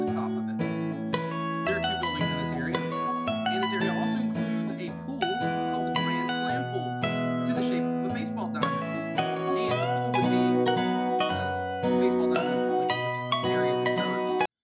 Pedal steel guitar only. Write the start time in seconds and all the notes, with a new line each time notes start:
Already playing: F#4
1.14 B4
1.31 C#5
1.67 E5
1.84 F#5
2.03 B5
2.21 B5
2.75 B4
2.92 C#5
3.28 E5
3.46 F#5
3.63 B5
3.81 A5
5.22 F#5
5.96 B5
6.29 F#5
7.04 E5
8.63 C#5
8.82 E5
9.18 F#4 D#5 F#5
9.36 C#5
9.71 B4 F#5
10.14 B4 G#5
10.24 B4 F#5
10.66 A#4 F#5
10.77 B4 F#5
11.20 F#4 D#5
11.29 B4 F#5
12.36 B4 F#5
12.90 D#5 B5
13.32 E5 C#6
13.44 D#5 B5
13.86 D#5 B5
13.98 D#5 B5
14.40 B4 G#5